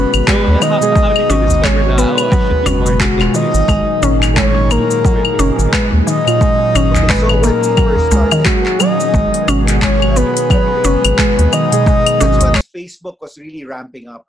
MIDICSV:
0, 0, Header, 1, 8, 480
1, 0, Start_track
1, 0, Key_signature, 5, "minor"
1, 0, Tempo, 681818
1, 674, Time_signature, 4, 2, 24, 8
1, 8877, End_track
2, 0, Start_track
2, 0, Title_t, "Soft synth lead"
2, 0, Program_c, 0, 80
2, 0, Note_on_c, 0, 71, 108
2, 195, Note_off_c, 0, 71, 0
2, 202, Note_on_c, 0, 71, 113
2, 438, Note_on_c, 0, 75, 120
2, 449, Note_off_c, 0, 71, 0
2, 1157, Note_on_c, 0, 73, 110
2, 1167, Note_off_c, 0, 75, 0
2, 1395, Note_on_c, 0, 71, 119
2, 1405, Note_off_c, 0, 73, 0
2, 2116, Note_on_c, 0, 66, 96
2, 2126, Note_off_c, 0, 71, 0
2, 2361, Note_on_c, 0, 75, 99
2, 2371, Note_off_c, 0, 66, 0
2, 2837, Note_off_c, 0, 75, 0
2, 3083, Note_on_c, 0, 73, 102
2, 3320, Note_on_c, 0, 70, 109
2, 3331, Note_off_c, 0, 73, 0
2, 4032, Note_off_c, 0, 70, 0
2, 4036, Note_on_c, 0, 71, 108
2, 4135, Note_off_c, 0, 71, 0
2, 4286, Note_on_c, 0, 75, 118
2, 4999, Note_on_c, 0, 71, 99
2, 5009, Note_off_c, 0, 75, 0
2, 5225, Note_off_c, 0, 71, 0
2, 5229, Note_on_c, 0, 70, 108
2, 5947, Note_on_c, 0, 66, 98
2, 5957, Note_off_c, 0, 70, 0
2, 6187, Note_on_c, 0, 75, 91
2, 6198, Note_off_c, 0, 66, 0
2, 6671, Note_off_c, 0, 75, 0
2, 6914, Note_on_c, 0, 73, 92
2, 7156, Note_on_c, 0, 71, 102
2, 7167, Note_off_c, 0, 73, 0
2, 7872, Note_off_c, 0, 71, 0
2, 7876, Note_on_c, 0, 71, 98
2, 8121, Note_on_c, 0, 75, 104
2, 8131, Note_off_c, 0, 71, 0
2, 8837, Note_on_c, 0, 73, 101
2, 8847, Note_off_c, 0, 75, 0
2, 8877, Note_off_c, 0, 73, 0
2, 8877, End_track
3, 0, Start_track
3, 0, Title_t, "Analog synth pad"
3, 0, Program_c, 1, 89
3, 0, Note_on_c, 1, 51, 80
3, 0, Note_on_c, 1, 54, 78
3, 0, Note_on_c, 1, 56, 77
3, 0, Note_on_c, 1, 59, 74
3, 0, Note_on_c, 1, 68, 96
3, 2568, Note_off_c, 1, 56, 0
3, 2568, Note_off_c, 1, 59, 0
3, 2586, Note_on_c, 1, 46, 85
3, 2586, Note_on_c, 1, 63, 75
3, 4491, Note_off_c, 1, 63, 0
3, 4512, Note_on_c, 1, 61, 74
3, 6402, Note_off_c, 1, 46, 0
3, 6408, Note_off_c, 1, 51, 0
3, 6414, Note_off_c, 1, 61, 0
3, 6435, Note_on_c, 1, 51, 78
3, 6437, Note_on_c, 1, 56, 71
3, 6438, Note_on_c, 1, 59, 76
3, 8877, Note_off_c, 1, 51, 0
3, 8877, Note_off_c, 1, 54, 0
3, 8877, Note_off_c, 1, 56, 0
3, 8877, Note_off_c, 1, 59, 0
3, 8877, Note_off_c, 1, 68, 0
3, 8877, End_track
4, 0, Start_track
4, 0, Title_t, "Synth keys"
4, 0, Program_c, 2, 88
4, 0, Note_on_c, 2, 47, 82
4, 0, Note_on_c, 2, 56, 77
4, 0, Note_on_c, 2, 66, 97
4, 533, Note_off_c, 2, 47, 0
4, 540, Note_off_c, 2, 56, 0
4, 547, Note_off_c, 2, 66, 0
4, 566, Note_on_c, 2, 47, 92
4, 574, Note_on_c, 2, 56, 86
4, 581, Note_on_c, 2, 68, 108
4, 886, Note_off_c, 2, 47, 0
4, 890, Note_off_c, 2, 56, 0
4, 894, Note_off_c, 2, 68, 0
4, 905, Note_on_c, 2, 47, 86
4, 913, Note_on_c, 2, 56, 81
4, 919, Note_on_c, 2, 66, 91
4, 1256, Note_off_c, 2, 47, 0
4, 1260, Note_off_c, 2, 56, 0
4, 1263, Note_off_c, 2, 66, 0
4, 1278, Note_on_c, 2, 47, 84
4, 1292, Note_on_c, 2, 56, 71
4, 1307, Note_on_c, 2, 66, 88
4, 1846, Note_off_c, 2, 47, 0
4, 1853, Note_off_c, 2, 56, 0
4, 1860, Note_off_c, 2, 66, 0
4, 1863, Note_on_c, 2, 47, 91
4, 1870, Note_on_c, 2, 56, 92
4, 1877, Note_on_c, 2, 66, 98
4, 1975, Note_off_c, 2, 47, 0
4, 1979, Note_off_c, 2, 56, 0
4, 1982, Note_off_c, 2, 66, 0
4, 2000, Note_on_c, 2, 47, 94
4, 2006, Note_on_c, 2, 56, 83
4, 2013, Note_on_c, 2, 66, 96
4, 2214, Note_off_c, 2, 47, 0
4, 2217, Note_off_c, 2, 56, 0
4, 2220, Note_off_c, 2, 66, 0
4, 2244, Note_on_c, 2, 47, 93
4, 2251, Note_on_c, 2, 56, 93
4, 2256, Note_on_c, 2, 65, 106
4, 2375, Note_off_c, 2, 47, 0
4, 2378, Note_off_c, 2, 56, 0
4, 2381, Note_off_c, 2, 65, 0
4, 2824, Note_on_c, 2, 46, 93
4, 2830, Note_on_c, 2, 54, 84
4, 2838, Note_on_c, 2, 63, 92
4, 3176, Note_off_c, 2, 46, 0
4, 3179, Note_off_c, 2, 54, 0
4, 3183, Note_off_c, 2, 63, 0
4, 3196, Note_on_c, 2, 46, 82
4, 3211, Note_on_c, 2, 54, 78
4, 3226, Note_on_c, 2, 63, 96
4, 4372, Note_off_c, 2, 46, 0
4, 4379, Note_off_c, 2, 54, 0
4, 4386, Note_off_c, 2, 63, 0
4, 4405, Note_on_c, 2, 46, 91
4, 4413, Note_on_c, 2, 54, 89
4, 4419, Note_on_c, 2, 65, 105
4, 4725, Note_off_c, 2, 46, 0
4, 4730, Note_off_c, 2, 54, 0
4, 4733, Note_off_c, 2, 65, 0
4, 4745, Note_on_c, 2, 46, 86
4, 4751, Note_on_c, 2, 54, 82
4, 4758, Note_on_c, 2, 63, 89
4, 5096, Note_off_c, 2, 46, 0
4, 5099, Note_off_c, 2, 54, 0
4, 5102, Note_off_c, 2, 63, 0
4, 5123, Note_on_c, 2, 46, 78
4, 5136, Note_on_c, 2, 54, 74
4, 5152, Note_on_c, 2, 63, 88
4, 5689, Note_off_c, 2, 46, 0
4, 5695, Note_off_c, 2, 54, 0
4, 5703, Note_off_c, 2, 63, 0
4, 6664, Note_on_c, 2, 47, 85
4, 6672, Note_on_c, 2, 56, 83
4, 6680, Note_on_c, 2, 66, 95
4, 7016, Note_off_c, 2, 47, 0
4, 7020, Note_off_c, 2, 56, 0
4, 7024, Note_off_c, 2, 66, 0
4, 7035, Note_on_c, 2, 47, 84
4, 7050, Note_on_c, 2, 56, 76
4, 7066, Note_on_c, 2, 66, 95
4, 8211, Note_off_c, 2, 47, 0
4, 8219, Note_off_c, 2, 56, 0
4, 8227, Note_off_c, 2, 66, 0
4, 8244, Note_on_c, 2, 47, 96
4, 8253, Note_on_c, 2, 56, 91
4, 8260, Note_on_c, 2, 68, 106
4, 8565, Note_off_c, 2, 47, 0
4, 8570, Note_off_c, 2, 56, 0
4, 8573, Note_off_c, 2, 68, 0
4, 8585, Note_on_c, 2, 47, 87
4, 8592, Note_on_c, 2, 56, 82
4, 8600, Note_on_c, 2, 66, 95
4, 8877, Note_off_c, 2, 47, 0
4, 8877, Note_off_c, 2, 56, 0
4, 8877, Note_off_c, 2, 66, 0
4, 8877, End_track
5, 0, Start_track
5, 0, Title_t, "Synth pluck"
5, 0, Program_c, 3, 84
5, 189, Note_on_c, 3, 56, 102
5, 422, Note_off_c, 3, 56, 0
5, 432, Note_on_c, 3, 51, 72
5, 513, Note_off_c, 3, 51, 0
5, 671, Note_on_c, 3, 56, 85
5, 806, Note_off_c, 3, 56, 0
5, 913, Note_on_c, 3, 61, 100
5, 993, Note_off_c, 3, 61, 0
5, 1153, Note_on_c, 3, 56, 102
5, 1383, Note_off_c, 3, 56, 0
5, 1393, Note_on_c, 3, 59, 75
5, 1623, Note_off_c, 3, 59, 0
5, 1633, Note_on_c, 3, 54, 88
5, 1767, Note_off_c, 3, 54, 0
5, 1872, Note_on_c, 3, 61, 101
5, 1953, Note_off_c, 3, 61, 0
5, 2112, Note_on_c, 3, 56, 102
5, 2343, Note_off_c, 3, 56, 0
5, 2352, Note_on_c, 3, 51, 67
5, 2433, Note_off_c, 3, 51, 0
5, 2593, Note_on_c, 3, 56, 85
5, 2727, Note_off_c, 3, 56, 0
5, 2836, Note_on_c, 3, 61, 109
5, 2915, Note_off_c, 3, 61, 0
5, 3072, Note_on_c, 3, 56, 101
5, 3303, Note_off_c, 3, 56, 0
5, 3315, Note_on_c, 3, 58, 80
5, 3545, Note_off_c, 3, 58, 0
5, 3552, Note_on_c, 3, 54, 86
5, 3686, Note_off_c, 3, 54, 0
5, 3795, Note_on_c, 3, 61, 105
5, 3874, Note_off_c, 3, 61, 0
5, 4034, Note_on_c, 3, 56, 109
5, 4264, Note_off_c, 3, 56, 0
5, 4273, Note_on_c, 3, 51, 69
5, 4353, Note_off_c, 3, 51, 0
5, 4513, Note_on_c, 3, 56, 84
5, 4647, Note_off_c, 3, 56, 0
5, 4755, Note_on_c, 3, 61, 107
5, 4835, Note_off_c, 3, 61, 0
5, 4995, Note_on_c, 3, 56, 96
5, 5225, Note_off_c, 3, 56, 0
5, 5235, Note_on_c, 3, 58, 83
5, 5465, Note_off_c, 3, 58, 0
5, 5474, Note_on_c, 3, 54, 85
5, 5607, Note_off_c, 3, 54, 0
5, 5713, Note_on_c, 3, 56, 78
5, 5847, Note_off_c, 3, 56, 0
5, 5856, Note_on_c, 3, 51, 97
5, 5950, Note_off_c, 3, 51, 0
5, 5955, Note_on_c, 3, 56, 78
5, 6081, Note_off_c, 3, 56, 0
5, 6197, Note_on_c, 3, 54, 72
5, 6329, Note_off_c, 3, 54, 0
5, 6436, Note_on_c, 3, 56, 82
5, 6568, Note_off_c, 3, 56, 0
5, 6674, Note_on_c, 3, 61, 113
5, 6754, Note_off_c, 3, 61, 0
5, 6914, Note_on_c, 3, 56, 101
5, 7144, Note_off_c, 3, 56, 0
5, 7154, Note_on_c, 3, 59, 79
5, 7384, Note_off_c, 3, 59, 0
5, 7395, Note_on_c, 3, 54, 88
5, 7528, Note_off_c, 3, 54, 0
5, 7635, Note_on_c, 3, 61, 99
5, 7715, Note_off_c, 3, 61, 0
5, 7875, Note_on_c, 3, 56, 101
5, 8104, Note_off_c, 3, 56, 0
5, 8114, Note_on_c, 3, 51, 74
5, 8194, Note_off_c, 3, 51, 0
5, 8356, Note_on_c, 3, 56, 86
5, 8488, Note_off_c, 3, 56, 0
5, 8592, Note_on_c, 3, 61, 106
5, 8673, Note_off_c, 3, 61, 0
5, 8834, Note_on_c, 3, 56, 107
5, 8877, Note_off_c, 3, 56, 0
5, 8877, End_track
6, 0, Start_track
6, 0, Title_t, "Analog synth bass"
6, 0, Program_c, 4, 38
6, 96, Note_on_c, 4, 32, 85
6, 156, Note_off_c, 4, 32, 0
6, 335, Note_on_c, 4, 39, 99
6, 395, Note_off_c, 4, 39, 0
6, 912, Note_on_c, 4, 32, 86
6, 1445, Note_off_c, 4, 32, 0
6, 1870, Note_on_c, 4, 30, 74
6, 2252, Note_on_c, 4, 27, 92
6, 2263, Note_off_c, 4, 30, 0
6, 2313, Note_off_c, 4, 27, 0
6, 2492, Note_on_c, 4, 32, 85
6, 2553, Note_off_c, 4, 32, 0
6, 2591, Note_on_c, 4, 32, 97
6, 2677, Note_off_c, 4, 32, 0
6, 2833, Note_on_c, 4, 32, 86
6, 3365, Note_off_c, 4, 32, 0
6, 3793, Note_on_c, 4, 30, 81
6, 3878, Note_off_c, 4, 30, 0
6, 3930, Note_on_c, 4, 32, 82
6, 3993, Note_off_c, 4, 32, 0
6, 4172, Note_on_c, 4, 39, 93
6, 4233, Note_off_c, 4, 39, 0
6, 4752, Note_on_c, 4, 32, 90
6, 5284, Note_off_c, 4, 32, 0
6, 5713, Note_on_c, 4, 37, 78
6, 5798, Note_off_c, 4, 37, 0
6, 6432, Note_on_c, 4, 32, 94
6, 6518, Note_off_c, 4, 32, 0
6, 6673, Note_on_c, 4, 32, 88
6, 7205, Note_off_c, 4, 32, 0
6, 7634, Note_on_c, 4, 30, 78
6, 7719, Note_off_c, 4, 30, 0
6, 7775, Note_on_c, 4, 32, 84
6, 7835, Note_off_c, 4, 32, 0
6, 8017, Note_on_c, 4, 39, 101
6, 8076, Note_off_c, 4, 39, 0
6, 8598, Note_on_c, 4, 32, 95
6, 8877, Note_off_c, 4, 32, 0
6, 8877, End_track
7, 0, Start_track
7, 0, Title_t, "Udu"
7, 1048, Note_on_c, 9, 64, 83
7, 1119, Note_off_c, 9, 64, 0
7, 1766, Note_on_c, 9, 64, 90
7, 1837, Note_off_c, 9, 64, 0
7, 1868, Note_on_c, 9, 64, 79
7, 1938, Note_off_c, 9, 64, 0
7, 4893, Note_on_c, 9, 64, 85
7, 4963, Note_off_c, 9, 64, 0
7, 5605, Note_on_c, 9, 64, 79
7, 5675, Note_off_c, 9, 64, 0
7, 5712, Note_on_c, 9, 64, 91
7, 5783, Note_off_c, 9, 64, 0
7, 8731, Note_on_c, 9, 64, 75
7, 8801, Note_off_c, 9, 64, 0
7, 8877, End_track
8, 0, Start_track
8, 0, Title_t, "Drums"
8, 97, Note_on_c, 9, 75, 81
8, 98, Note_on_c, 9, 69, 44
8, 167, Note_off_c, 9, 75, 0
8, 168, Note_off_c, 9, 69, 0
8, 193, Note_on_c, 9, 36, 112
8, 197, Note_on_c, 9, 39, 110
8, 198, Note_on_c, 9, 69, 34
8, 263, Note_off_c, 9, 36, 0
8, 268, Note_off_c, 9, 39, 0
8, 269, Note_off_c, 9, 69, 0
8, 435, Note_on_c, 9, 75, 76
8, 436, Note_on_c, 9, 69, 75
8, 506, Note_off_c, 9, 75, 0
8, 507, Note_off_c, 9, 69, 0
8, 576, Note_on_c, 9, 69, 42
8, 646, Note_off_c, 9, 69, 0
8, 673, Note_on_c, 9, 36, 113
8, 678, Note_on_c, 9, 69, 35
8, 743, Note_off_c, 9, 36, 0
8, 748, Note_off_c, 9, 69, 0
8, 814, Note_on_c, 9, 75, 77
8, 885, Note_off_c, 9, 75, 0
8, 917, Note_on_c, 9, 69, 79
8, 987, Note_off_c, 9, 69, 0
8, 1058, Note_on_c, 9, 69, 49
8, 1129, Note_off_c, 9, 69, 0
8, 1151, Note_on_c, 9, 36, 110
8, 1158, Note_on_c, 9, 39, 96
8, 1158, Note_on_c, 9, 75, 70
8, 1159, Note_on_c, 9, 69, 32
8, 1222, Note_off_c, 9, 36, 0
8, 1229, Note_off_c, 9, 39, 0
8, 1229, Note_off_c, 9, 75, 0
8, 1230, Note_off_c, 9, 69, 0
8, 1397, Note_on_c, 9, 69, 78
8, 1468, Note_off_c, 9, 69, 0
8, 1534, Note_on_c, 9, 75, 80
8, 1535, Note_on_c, 9, 69, 46
8, 1604, Note_off_c, 9, 75, 0
8, 1606, Note_off_c, 9, 69, 0
8, 1631, Note_on_c, 9, 36, 108
8, 1637, Note_on_c, 9, 69, 33
8, 1702, Note_off_c, 9, 36, 0
8, 1707, Note_off_c, 9, 69, 0
8, 1876, Note_on_c, 9, 75, 77
8, 1877, Note_on_c, 9, 69, 85
8, 1946, Note_off_c, 9, 75, 0
8, 1947, Note_off_c, 9, 69, 0
8, 2016, Note_on_c, 9, 69, 52
8, 2086, Note_off_c, 9, 69, 0
8, 2111, Note_on_c, 9, 36, 114
8, 2116, Note_on_c, 9, 39, 107
8, 2117, Note_on_c, 9, 69, 37
8, 2182, Note_off_c, 9, 36, 0
8, 2187, Note_off_c, 9, 39, 0
8, 2188, Note_off_c, 9, 69, 0
8, 2257, Note_on_c, 9, 39, 29
8, 2257, Note_on_c, 9, 75, 72
8, 2327, Note_off_c, 9, 39, 0
8, 2327, Note_off_c, 9, 75, 0
8, 2355, Note_on_c, 9, 69, 80
8, 2425, Note_off_c, 9, 69, 0
8, 2496, Note_on_c, 9, 69, 45
8, 2566, Note_off_c, 9, 69, 0
8, 2592, Note_on_c, 9, 36, 108
8, 2595, Note_on_c, 9, 75, 72
8, 2597, Note_on_c, 9, 69, 34
8, 2662, Note_off_c, 9, 36, 0
8, 2666, Note_off_c, 9, 75, 0
8, 2667, Note_off_c, 9, 69, 0
8, 2836, Note_on_c, 9, 69, 78
8, 2906, Note_off_c, 9, 69, 0
8, 2976, Note_on_c, 9, 39, 30
8, 2976, Note_on_c, 9, 75, 81
8, 2977, Note_on_c, 9, 69, 44
8, 3046, Note_off_c, 9, 39, 0
8, 3046, Note_off_c, 9, 75, 0
8, 3047, Note_off_c, 9, 69, 0
8, 3072, Note_on_c, 9, 36, 108
8, 3077, Note_on_c, 9, 39, 98
8, 3078, Note_on_c, 9, 69, 34
8, 3143, Note_off_c, 9, 36, 0
8, 3147, Note_off_c, 9, 39, 0
8, 3149, Note_off_c, 9, 69, 0
8, 3315, Note_on_c, 9, 75, 70
8, 3316, Note_on_c, 9, 69, 74
8, 3385, Note_off_c, 9, 75, 0
8, 3387, Note_off_c, 9, 69, 0
8, 3455, Note_on_c, 9, 69, 47
8, 3526, Note_off_c, 9, 69, 0
8, 3552, Note_on_c, 9, 36, 113
8, 3557, Note_on_c, 9, 69, 34
8, 3623, Note_off_c, 9, 36, 0
8, 3627, Note_off_c, 9, 69, 0
8, 3694, Note_on_c, 9, 75, 70
8, 3764, Note_off_c, 9, 75, 0
8, 3797, Note_on_c, 9, 69, 85
8, 3868, Note_off_c, 9, 69, 0
8, 3938, Note_on_c, 9, 69, 52
8, 4009, Note_off_c, 9, 69, 0
8, 4033, Note_on_c, 9, 36, 115
8, 4038, Note_on_c, 9, 39, 105
8, 4038, Note_on_c, 9, 75, 76
8, 4040, Note_on_c, 9, 69, 36
8, 4103, Note_off_c, 9, 36, 0
8, 4109, Note_off_c, 9, 39, 0
8, 4109, Note_off_c, 9, 75, 0
8, 4110, Note_off_c, 9, 69, 0
8, 4278, Note_on_c, 9, 69, 83
8, 4348, Note_off_c, 9, 69, 0
8, 4418, Note_on_c, 9, 75, 68
8, 4419, Note_on_c, 9, 69, 45
8, 4488, Note_off_c, 9, 75, 0
8, 4490, Note_off_c, 9, 69, 0
8, 4512, Note_on_c, 9, 36, 109
8, 4517, Note_on_c, 9, 69, 35
8, 4583, Note_off_c, 9, 36, 0
8, 4587, Note_off_c, 9, 69, 0
8, 4756, Note_on_c, 9, 75, 74
8, 4757, Note_on_c, 9, 69, 83
8, 4826, Note_off_c, 9, 75, 0
8, 4828, Note_off_c, 9, 69, 0
8, 4896, Note_on_c, 9, 39, 29
8, 4897, Note_on_c, 9, 69, 49
8, 4966, Note_off_c, 9, 39, 0
8, 4967, Note_off_c, 9, 69, 0
8, 4992, Note_on_c, 9, 36, 98
8, 4996, Note_on_c, 9, 39, 89
8, 4997, Note_on_c, 9, 69, 31
8, 5063, Note_off_c, 9, 36, 0
8, 5066, Note_off_c, 9, 39, 0
8, 5068, Note_off_c, 9, 69, 0
8, 5135, Note_on_c, 9, 75, 81
8, 5205, Note_off_c, 9, 75, 0
8, 5235, Note_on_c, 9, 69, 75
8, 5305, Note_off_c, 9, 69, 0
8, 5374, Note_on_c, 9, 69, 45
8, 5444, Note_off_c, 9, 69, 0
8, 5471, Note_on_c, 9, 75, 71
8, 5472, Note_on_c, 9, 69, 33
8, 5473, Note_on_c, 9, 36, 108
8, 5542, Note_off_c, 9, 75, 0
8, 5543, Note_off_c, 9, 36, 0
8, 5543, Note_off_c, 9, 69, 0
8, 5713, Note_on_c, 9, 69, 80
8, 5783, Note_off_c, 9, 69, 0
8, 5853, Note_on_c, 9, 75, 82
8, 5855, Note_on_c, 9, 69, 49
8, 5924, Note_off_c, 9, 75, 0
8, 5925, Note_off_c, 9, 69, 0
8, 5952, Note_on_c, 9, 39, 103
8, 5953, Note_on_c, 9, 36, 110
8, 5954, Note_on_c, 9, 69, 36
8, 6023, Note_off_c, 9, 36, 0
8, 6023, Note_off_c, 9, 39, 0
8, 6024, Note_off_c, 9, 69, 0
8, 6094, Note_on_c, 9, 39, 30
8, 6165, Note_off_c, 9, 39, 0
8, 6194, Note_on_c, 9, 75, 72
8, 6196, Note_on_c, 9, 69, 78
8, 6265, Note_off_c, 9, 75, 0
8, 6266, Note_off_c, 9, 69, 0
8, 6338, Note_on_c, 9, 69, 47
8, 6408, Note_off_c, 9, 69, 0
8, 6433, Note_on_c, 9, 36, 106
8, 6438, Note_on_c, 9, 69, 33
8, 6503, Note_off_c, 9, 36, 0
8, 6508, Note_off_c, 9, 69, 0
8, 6576, Note_on_c, 9, 46, 43
8, 6646, Note_off_c, 9, 46, 0
8, 6676, Note_on_c, 9, 75, 75
8, 6678, Note_on_c, 9, 69, 80
8, 6747, Note_off_c, 9, 75, 0
8, 6748, Note_off_c, 9, 69, 0
8, 6817, Note_on_c, 9, 39, 31
8, 6817, Note_on_c, 9, 46, 57
8, 6818, Note_on_c, 9, 69, 46
8, 6887, Note_off_c, 9, 39, 0
8, 6887, Note_off_c, 9, 46, 0
8, 6889, Note_off_c, 9, 69, 0
8, 6913, Note_on_c, 9, 36, 98
8, 6915, Note_on_c, 9, 39, 88
8, 6916, Note_on_c, 9, 69, 33
8, 6983, Note_off_c, 9, 36, 0
8, 6985, Note_off_c, 9, 39, 0
8, 6986, Note_off_c, 9, 69, 0
8, 7056, Note_on_c, 9, 75, 80
8, 7126, Note_off_c, 9, 75, 0
8, 7157, Note_on_c, 9, 69, 74
8, 7227, Note_off_c, 9, 69, 0
8, 7298, Note_on_c, 9, 46, 54
8, 7300, Note_on_c, 9, 69, 45
8, 7369, Note_off_c, 9, 46, 0
8, 7370, Note_off_c, 9, 69, 0
8, 7392, Note_on_c, 9, 36, 102
8, 7396, Note_on_c, 9, 75, 76
8, 7397, Note_on_c, 9, 69, 34
8, 7463, Note_off_c, 9, 36, 0
8, 7466, Note_off_c, 9, 75, 0
8, 7468, Note_off_c, 9, 69, 0
8, 7635, Note_on_c, 9, 69, 80
8, 7705, Note_off_c, 9, 69, 0
8, 7776, Note_on_c, 9, 46, 57
8, 7776, Note_on_c, 9, 75, 87
8, 7777, Note_on_c, 9, 69, 49
8, 7846, Note_off_c, 9, 46, 0
8, 7846, Note_off_c, 9, 75, 0
8, 7848, Note_off_c, 9, 69, 0
8, 7873, Note_on_c, 9, 36, 110
8, 7875, Note_on_c, 9, 39, 96
8, 7877, Note_on_c, 9, 69, 34
8, 7943, Note_off_c, 9, 36, 0
8, 7946, Note_off_c, 9, 39, 0
8, 7947, Note_off_c, 9, 69, 0
8, 8017, Note_on_c, 9, 46, 39
8, 8088, Note_off_c, 9, 46, 0
8, 8115, Note_on_c, 9, 75, 73
8, 8117, Note_on_c, 9, 69, 76
8, 8186, Note_off_c, 9, 75, 0
8, 8187, Note_off_c, 9, 69, 0
8, 8254, Note_on_c, 9, 46, 50
8, 8255, Note_on_c, 9, 69, 44
8, 8324, Note_off_c, 9, 46, 0
8, 8326, Note_off_c, 9, 69, 0
8, 8352, Note_on_c, 9, 36, 104
8, 8357, Note_on_c, 9, 69, 31
8, 8422, Note_off_c, 9, 36, 0
8, 8427, Note_off_c, 9, 69, 0
8, 8494, Note_on_c, 9, 46, 47
8, 8494, Note_on_c, 9, 75, 83
8, 8564, Note_off_c, 9, 46, 0
8, 8564, Note_off_c, 9, 75, 0
8, 8595, Note_on_c, 9, 69, 78
8, 8666, Note_off_c, 9, 69, 0
8, 8734, Note_on_c, 9, 46, 57
8, 8736, Note_on_c, 9, 69, 45
8, 8805, Note_off_c, 9, 46, 0
8, 8806, Note_off_c, 9, 69, 0
8, 8832, Note_on_c, 9, 36, 91
8, 8835, Note_on_c, 9, 39, 91
8, 8835, Note_on_c, 9, 75, 76
8, 8837, Note_on_c, 9, 69, 30
8, 8877, Note_off_c, 9, 36, 0
8, 8877, Note_off_c, 9, 39, 0
8, 8877, Note_off_c, 9, 69, 0
8, 8877, Note_off_c, 9, 75, 0
8, 8877, End_track
0, 0, End_of_file